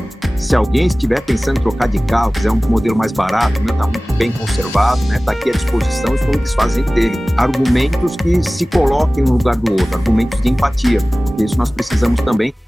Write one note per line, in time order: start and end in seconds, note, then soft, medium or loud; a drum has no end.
0.11 shaker medium
0.23 0.46 G1 medium
0.23 0.44 F3 medium
0.23 0.44 A#3 medium
0.23 0.44 D4 medium
0.23 0.44 G4 medium
0.23 kick loud
0.23 clap medium
0.23 high conga medium
0.23 shaker medium
0.37 shaker medium
0.50 0.94 C2 loud
0.50 0.99 D#3 medium
0.50 0.99 A#3 medium
0.50 0.99 C4 medium
0.50 0.99 G4 loud
0.50 kick loud
0.50 low conga medium
0.50 shaker medium
0.64 shaker medium
0.76 high conga medium
0.76 shaker medium
0.90 kick medium
0.90 high conga medium
0.90 shaker medium
1.03 low conga medium
1.03 shaker medium
1.17 finger snap medium
1.17 cross-stick medium
1.17 shaker soft
1.29 1.63 A#1 loud
1.29 1.50 D#3 medium
1.29 1.50 A#3 medium
1.29 1.50 C4 medium
1.29 1.50 G4 medium
1.29 kick medium
1.29 clap loud
1.29 high conga medium
1.29 shaker medium
1.43 finger snap medium
1.43 cross-stick medium
1.43 shaker loud
1.56 1.76 D#3 loud
1.56 1.76 A#3 medium
1.56 1.77 C4 medium
1.56 1.77 G4 loud
1.56 finger snap medium
1.56 kick loud
1.56 cross-stick medium
1.56 shaker medium
1.70 shaker medium
1.82 2.16 G1 medium
1.82 finger snap medium
1.82 cross-stick medium
1.82 high conga medium
1.82 shaker medium
1.96 2.16 D#3 medium
1.96 2.16 A#3 medium
1.96 2.16 C4 medium
1.96 2.16 G4 medium
1.96 mid tom loud
1.96 shaker medium
2.09 finger snap medium
2.09 kick medium
2.09 cross-stick medium
2.09 high conga medium
2.09 shaker medium
2.23 2.34 G1 medium
2.23 shaker medium
2.36 2.80 A#1 loud
2.36 2.56 D3 medium
2.36 2.56 G#3 medium
2.36 2.56 C4 medium
2.36 2.56 G4 medium
2.36 clap medium
2.36 high conga medium
2.36 shaker medium
2.50 shaker medium
2.62 3.11 D3 medium
2.62 3.11 G#3 medium
2.62 3.12 C4 medium
2.62 3.12 G4 loud
2.62 low conga medium
2.62 shaker medium
2.77 shaker medium
2.89 high conga medium
2.89 shaker medium
3.03 high conga medium
3.03 shaker medium
3.15 low conga medium
3.15 shaker medium
3.29 finger snap medium
3.29 cross-stick medium
3.29 shaker soft
3.42 3.64 C2 loud
3.42 3.62 D3 medium
3.42 3.62 G#3 medium
3.42 3.62 C4 medium
3.42 3.62 G4 medium
3.42 clap loud
3.42 high conga medium
3.42 shaker medium
3.55 finger snap medium
3.55 cross-stick medium
3.55 shaker loud
3.68 3.91 D2 loud
3.68 3.89 D3 medium
3.68 3.89 G#3 medium
3.68 3.89 C4 medium
3.68 3.89 G4 loud
3.68 finger snap medium
3.68 cross-stick medium
3.68 reverse cymbal medium
3.68 shaker medium
3.83 shaker medium
3.94 finger snap medium
3.94 cross-stick medium
3.94 high conga medium
3.94 shaker medium
4.09 4.20 A#1 loud
4.09 4.29 D3 medium
4.09 4.29 G#3 medium
4.09 4.29 C4 medium
4.09 4.29 G4 medium
4.09 mid tom loud
4.09 shaker medium
4.21 4.44 A#2 loud
4.21 finger snap medium
4.21 cross-stick medium
4.21 high conga medium
4.21 low conga medium
4.21 shaker medium
4.35 mid tom loud
4.35 shaker medium
4.48 4.60 A#1 medium
4.48 4.68 D3 medium
4.48 4.68 G#3 medium
4.48 4.69 C4 medium
4.48 4.69 G4 medium
4.48 clap medium
4.48 high conga medium
4.48 shaker medium
4.62 shaker medium
4.75 5.19 C2 loud
4.75 5.24 D#3 medium
4.75 5.24 A#3 medium
4.75 5.24 C4 medium
4.75 5.24 G4 loud
4.75 kick loud
4.75 crash loud
4.75 low conga medium
4.75 shaker medium
4.89 shaker medium
5.02 high conga medium
5.02 shaker medium
5.15 kick medium
5.15 high conga medium
5.15 shaker medium
5.28 5.84 A#4 loud
5.28 low conga medium
5.28 shaker medium
5.41 finger snap medium
5.41 cross-stick medium
5.41 shaker medium
5.54 5.88 A#1 loud
5.54 5.75 D#3 medium
5.54 5.75 A#3 medium
5.54 5.75 C4 medium
5.54 5.75 G4 medium
5.54 kick medium
5.54 clap loud
5.54 open hi-hat medium
5.54 high conga medium
5.54 shaker soft
5.67 finger snap medium
5.67 cross-stick medium
5.67 shaker loud
5.81 6.01 D#3 medium
5.81 6.01 A#3 medium
5.81 6.01 C4 medium
5.81 6.01 G4 loud
5.81 6.08 C5 loud
5.81 finger snap medium
5.81 kick loud
5.81 cross-stick medium
5.81 shaker medium
5.95 shaker medium
6.07 6.41 G1 medium
6.07 6.37 C5 loud
6.07 finger snap medium
6.07 cross-stick medium
6.07 high conga medium
6.07 shaker medium
6.21 6.41 D#3 medium
6.21 6.41 A#3 medium
6.21 6.41 C4 medium
6.21 6.41 G4 medium
6.21 mid tom loud
6.21 shaker medium
6.33 6.88 A#4 loud
6.33 finger snap medium
6.33 kick loud
6.33 cross-stick medium
6.33 high conga medium
6.33 shaker medium
6.48 6.58 F1 loud
6.48 shaker medium
6.61 7.05 G1 loud
6.61 6.81 F3 medium
6.61 6.81 A#3 medium
6.61 6.81 D4 medium
6.61 6.81 G4 medium
6.61 clap medium
6.61 high conga medium
6.61 shaker medium
6.74 shaker medium
6.87 7.36 F3 medium
6.87 7.36 A#3 medium
6.87 7.36 D4 medium
6.87 7.36 G4 loud
6.87 7.38 A#4 loud
6.87 low conga medium
6.87 shaker medium
7.01 shaker medium
7.14 high conga medium
7.14 shaker medium
7.27 kick medium
7.27 high conga medium
7.27 shaker medium
7.40 7.90 G4 medium
7.40 low conga medium
7.40 shaker medium
7.54 finger snap medium
7.54 cross-stick medium
7.54 shaker medium
7.67 8.00 A#1 loud
7.67 7.87 F3 medium
7.67 7.87 A#3 medium
7.67 7.87 D4 medium
7.67 7.87 G4 medium
7.67 kick loud
7.67 clap loud
7.67 open hi-hat medium
7.67 high conga medium
7.67 shaker medium
7.80 finger snap medium
7.80 cross-stick medium
7.80 shaker loud
7.93 8.14 F3 medium
7.93 8.14 A#3 medium
7.93 8.14 D4 medium
7.93 8.14 G4 loud
7.93 finger snap medium
7.93 cross-stick medium
7.93 shaker medium
8.07 shaker medium
8.19 8.42 D2 medium
8.19 finger snap medium
8.19 kick loud
8.19 cross-stick medium
8.19 high conga medium
8.19 shaker medium
8.34 8.53 F3 medium
8.34 8.53 A#3 medium
8.34 8.54 D4 medium
8.34 8.54 G4 medium
8.34 mid tom loud
8.34 shaker medium
8.46 finger snap medium
8.46 cross-stick loud
8.46 high conga medium
8.46 shaker medium
8.61 shaker medium
8.73 8.95 G1 medium
8.73 8.93 F3 medium
8.73 8.93 A#3 medium
8.73 8.93 D4 medium
8.73 8.93 G4 medium
8.73 kick loud
8.73 clap medium
8.73 high conga medium
8.73 shaker medium
8.87 shaker medium
9.00 9.44 C2 loud
9.00 9.49 D#3 medium
9.00 9.49 A#3 medium
9.00 9.49 C4 medium
9.00 9.49 G4 loud
9.00 kick loud
9.00 low conga medium
9.00 shaker medium
9.14 shaker medium
9.26 high conga medium
9.26 shaker medium
9.40 kick loud
9.40 high conga medium
9.40 shaker medium
9.53 low conga medium
9.53 shaker medium
9.66 finger snap medium
9.66 cross-stick medium
9.66 shaker soft
9.79 10.13 A#1 loud
9.79 9.99 D#3 medium
9.79 10.00 A#3 medium
9.79 10.00 C4 medium
9.79 10.00 G4 medium
9.79 kick medium
9.79 clap loud
9.79 open hi-hat medium
9.79 high conga medium
9.79 shaker medium
9.93 finger snap medium
9.93 cross-stick medium
9.93 shaker loud
10.06 10.26 D#3 medium
10.06 10.26 A#3 medium
10.06 10.26 C4 medium
10.06 10.26 G4 loud
10.06 finger snap medium
10.06 kick loud
10.06 cross-stick medium
10.06 shaker medium
10.20 shaker medium
10.32 10.66 G1 medium
10.32 finger snap medium
10.32 cross-stick medium
10.32 high conga medium
10.32 shaker medium
10.46 10.66 D#3 medium
10.46 10.66 A#3 medium
10.46 10.66 C4 medium
10.46 10.66 G4 medium
10.46 mid tom loud
10.46 shaker medium
10.59 finger snap medium
10.59 kick loud
10.59 cross-stick medium
10.59 high conga medium
10.59 shaker medium
10.73 10.87 G1 loud
10.73 shaker medium
10.85 11.29 A#1 loud
10.85 11.06 D3 medium
10.85 11.06 G#3 medium
10.85 11.06 C4 medium
10.85 11.06 G4 medium
10.85 clap medium
10.85 high conga medium
10.85 shaker medium
10.99 shaker medium
11.12 11.61 D3 medium
11.12 11.61 G#3 medium
11.12 11.61 C4 medium
11.12 11.61 G4 loud
11.12 low conga medium
11.12 shaker medium
11.26 shaker medium
11.38 high conga medium
11.38 shaker medium
11.52 kick loud
11.52 high conga medium
11.52 shaker medium
11.65 low conga medium
11.65 shaker medium
11.79 finger snap medium
11.79 cross-stick medium
11.79 shaker medium
11.91 12.25 C2 loud
11.91 12.12 D3 medium
11.91 12.12 G#3 medium
11.91 12.12 C4 medium
11.91 12.12 G4 medium
11.91 kick medium
11.91 clap loud
11.91 open hi-hat medium
11.91 high conga medium
11.91 shaker medium
12.05 finger snap medium
12.05 cross-stick medium
12.05 shaker loud
12.18 12.37 D3 loud
12.18 12.37 G#3 medium
12.18 12.37 C4 medium
12.18 12.37 G4 loud
12.18 finger snap medium
12.18 cross-stick loud
12.18 shaker medium
12.32 shaker medium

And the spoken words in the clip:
se alguém estiver pensando em trocar de carro, quiser um modelo mais barato, o meu está muito bem conservado, né? Está aqui à disposição, estou me desfazendo dele. Argumentos que se coloquem no lugar do outro, argumentos de empatia, porque isso nós precisamos também.